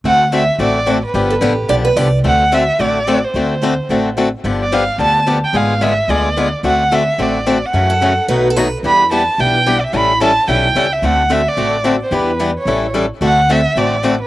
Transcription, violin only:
X:1
M:4/4
L:1/16
Q:"Swing" 1/4=219
K:Dmix
V:1 name="Violin"
f4 e4 d6 B2- | B8- B2 z6 | f4 e4 d6 c2- | c8- c2 z6 |
z2 d2 =f4 a4 z2 g2 | ^e4 =e4 d6 z2 | f4 e4 d6 f2- | f8- f2 z6 |
b4 a4 g4- g3/2 d/2 e2 | b4 a4 g6 e2 | f4 e2 d6 z2 c2 | B4 z2 ^c6 z4 |
f4 e4 d6 B2 |]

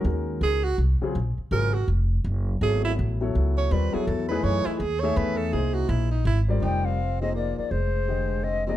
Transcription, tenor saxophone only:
X:1
M:3/4
L:1/8
Q:"Swing" 1/4=164
K:Gblyd
V:1 name="Tenor saxophone"
z2 A G z2 | z2 B G z2 | z2 A _F z2 | z d _c A =A c |
d _F A d _c =A | ^G _G =E ^D E z | [K:Fdor] E C2 C B, B, | A,4 C C |]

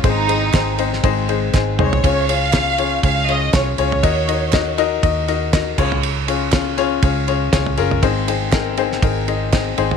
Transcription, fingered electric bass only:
X:1
M:4/4
L:1/8
Q:"Swing 16ths" 1/4=120
K:Db
V:1 name="Fingered electric bass" clef=bass
A,,,2 A,,,2 A,,,2 A,,, C,, | D,,4 D,,2 C,, D,, | E,,4 E,,3 D,,- | D,,4 D,,2 D,, G,,, |
A,,,4 A,,,3 A,,, |]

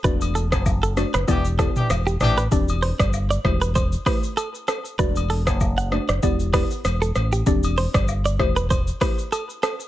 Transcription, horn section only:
X:1
M:4/4
L:1/16
Q:"Swing 16ths" 1/4=97
K:Ador
V:1 name="Horn section"
z8 [E,DG] z2 [E,DG] z2 [E,DG]2 | z16 | z16 | z16 |]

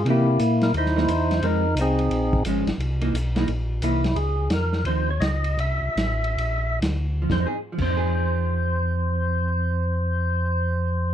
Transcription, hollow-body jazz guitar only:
X:1
M:4/4
L:1/8
Q:"Swing" 1/4=170
K:Fm
V:1 name="Hollow-body jazz guitar"
[=E,B,^D] z4 [E,B,D] z2 | [E,A,C] z4 z [F,A,D] z | z [=E,B,^D] z [E,B,D] z2 [E,B,D] z | z4 [F,CE] z3 |
z8 | [F,CEA] z [F,CEA]6- | [F,CEA]8 |]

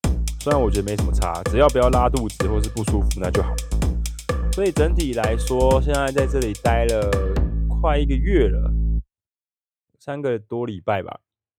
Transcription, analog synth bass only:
X:1
M:4/4
L:1/16
Q:"Swing 16ths" 1/4=127
K:C
V:1 name="Analog synth bass" clef=bass
A,,, z4 A,,, z3 A,,, z4 z A,,, | A,,, z4 A,,, z3 A,,, z4 z A,,, | A,,, z4 A,,, z3 A,,, z4 z A,,, | z12 z2 A,,,2- |
A,,,12 z4 | z16 |]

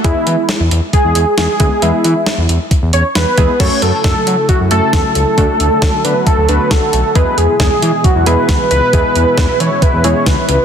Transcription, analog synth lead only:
X:1
M:4/4
L:1/8
Q:1/4=135
K:Emix
V:1 name="Analog synth lead"
E3 z G2 G2 | E3 z2 c B2 | c A A2 F A2 A- | A3 B A B A2 |
B G G2 F B2 B- | B3 c B c B2 |]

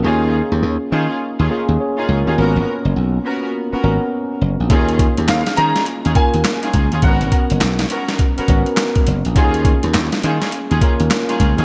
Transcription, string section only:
X:1
M:4/4
L:1/16
Q:"Swing 16ths" 1/4=103
K:G#dor
V:1 name="String section"
[CDEG]2 z4 [CDEG] z2 [CDEG] z3 [CDEG] z [CDEG] | [B,CFA]2 z4 [B,CFA] z2 [B,CFA] z6 | [CDEG]2 z4 [CDEG] z2 [CDEG] z3 [CDEG] z [CDEG] | [B,CFA]2 z4 [B,CFA] z2 [B,CFA] z6 |
[CDEG]2 z4 [CDEG] z2 [CDEG] z3 [CDEG] z [CDEG] |]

